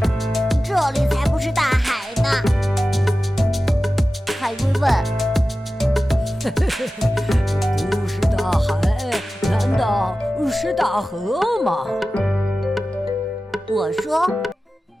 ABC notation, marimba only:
X:1
M:4/4
L:1/16
Q:1/4=99
K:Ador
V:1 name="Marimba"
z2 e z3 d z e3 z3 e z | z2 f z3 e z d3 z4 z | z2 e z3 d z e3 z3 e z | z2 f z3 e z d3 z4 z |
e z2 d z e c z4 z c3 z | d z2 c z d B z3 A z3 B z |]